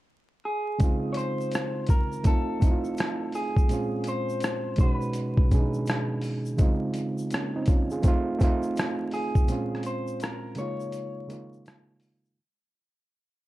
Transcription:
0.45 G#4
0.79 C#3 G#3 C4, kick, closed hi-hat, shaker
0.83 D#4 F4
1.13 C#5, closed hi-hat
1.17 C5, shaker
1.41 shaker
1.51 cross-stick, closed hi-hat, shaker
1.86 A#4, kick, closed hi-hat, shaker
2.12 shaker
2.24 A3 C4 D#4 A4, kick, closed hi-hat, shaker
2.29 F4
2.60 A3 C4 D#4, kick, closed hi-hat, shaker
2.65 E4
2.71 F4
2.84 shaker
2.97 cross-stick, closed hi-hat, shaker
3.32 G#4, open hi-hat, shaker
3.56 kick, shaker
3.68 A#2 G#3 C4 C#4, closed hi-hat, shaker
3.73 F4
4.04 closed hi-hat, shaker
4.08 C5
4.29 shaker
4.40 cross-stick, closed hi-hat, shaker
4.76 B2 G#3 C#4, kick, closed hi-hat, shaker
4.81 D#4 F#4 B4
5.02 shaker
5.13 closed hi-hat, shaker
5.37 kick
5.49 B2 G#3 C#4 D4, kick, closed hi-hat, shaker
5.54 G#4
5.59 D#4
5.74 shaker
5.86 cross-stick, closed hi-hat, shaker
6.21 open hi-hat, shaker
6.46 shaker
6.57 C#3 G#3 C4 D#4, kick, closed hi-hat, shaker
6.62 F4
6.94 closed hi-hat, shaker
7.18 shaker
7.30 A#3 C#4, cross-stick, closed hi-hat, shaker
7.56 C4 D#4
7.66 C#4 F4, kick, closed hi-hat, shaker
7.91 F4 G#4, shaker
8.03 A3 C4 D#4, kick, closed hi-hat, shaker
8.08 F4
8.39 A3 C4 D#4, kick, closed hi-hat, shaker
8.44 F4
8.63 shaker
8.77 cross-stick, closed hi-hat, shaker
9.11 G#4, open hi-hat, shaker
9.35 kick, shaker
9.47 A#2 G#3 C4 C#4, closed hi-hat, shaker
9.52 F4
9.75 cross-stick
9.83 C5, closed hi-hat, shaker
10.08 shaker
10.20 A#4, cross-stick, closed hi-hat, shaker
10.55 C#3 G#3 A#3 C#5, closed hi-hat, shaker
10.59 D#4 F4
10.80 shaker
10.92 closed hi-hat, shaker
11.27 C#3 G#3 A#3, closed hi-hat, shaker
11.31 D#4 F4
11.53 shaker
11.66 cross-stick, closed hi-hat, shaker
12.00 open hi-hat, shaker
12.25 shaker

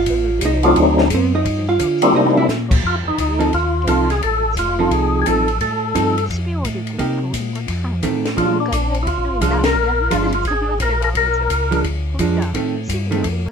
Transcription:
Already playing: F4 F5
0.06 A1, kick, ride
0.41 C2, kick, hi-hat pedal, ride
0.45 D#4 D#5
0.63 F#3 A3 C4 D4 D#4 F4 F5, ride
0.76 D2, kick, ride
0.98 snare
1.10 F#2, kick, hi-hat pedal, ride
1.14 C4 C5
1.35 D#4 D#5
1.45 G2, kick, ride
1.69 F4 F5
1.79 D3, kick, hi-hat pedal, ride
2.02 G3 A#3 C4 D4 E4, ride
2.14 C3 D#4 D#5, high tom
2.26 high tom
2.37 E4 E5, high tom
2.48 A#2, snare, hi-hat pedal
2.71 kick, crash
2.83 F2 F4, kick
3.05 F2 D#4
3.18 D2 D#4, kick, hi-hat pedal, ride
3.39 F3 C4 D#4 A4, ride
3.53 D#2 F4, kick, ride
3.87 C2 F3 C4 D#4 F4 A4, kick, hi-hat pedal, ride
4.10 G#4, snare, ride
4.22 A1 A4, kick, ride
4.56 F1 F4, kick, hi-hat pedal, ride
4.79 F3 C4 D#4 A4
4.91 C2 G#4, kick, ride
5.22 G#4
5.26 A1 F3 C4 D#4 A4, kick, hi-hat pedal, ride
5.48 ride
5.61 A2 A4, kick, ride
5.95 G2 F3 C4 D#4 A4, kick, hi-hat pedal, ride
6.18 ride
6.30 F2, kick, ride
6.64 A2, kick, hi-hat pedal, ride
6.87 ride
6.99 C3 A#3 D#4 G4, kick, ride
7.33 A#2, kick, hi-hat pedal, ride
7.55 ride
7.68 F2, kick, ride
8.03 A2 D#3 A3 C4, kick, hi-hat pedal, ride
8.25 snare, ride
8.37 A#2 F3 G#3 D4 F4, kick, ride
8.60 D4
8.72 A#1 D4, kick, hi-hat pedal, ride
8.94 ride
9.03 E4, kick
9.07 D2 F4, ride
9.18 A#1
9.29 G#1
9.41 C2 F3 G#3 D4 F4, kick, hi-hat pedal, ride
9.64 A#4, snare, ride
9.75 A#1
10.11 G1 F3 G#3 D4 F4, kick, hi-hat pedal, ride
10.32 F4, ride
10.45 G#1 G#4, kick, ride
10.80 A#1 A#4, kick, hi-hat pedal, ride
11.02 A#4, ride
11.15 B1 A#4, kick, ride
11.49 C#2, kick, hi-hat pedal, ride
11.71 F3 G#3 D4, ride
11.84 D2, kick, ride
12.19 F2 F3 G#3 D4, kick, hi-hat pedal, ride
12.42 ride
12.54 A2 D#3 A3 C4, kick, ride
12.89 G2, kick, hi-hat pedal, ride
13.11 D#3 A3 C4, ride
13.24 F2, kick, ride

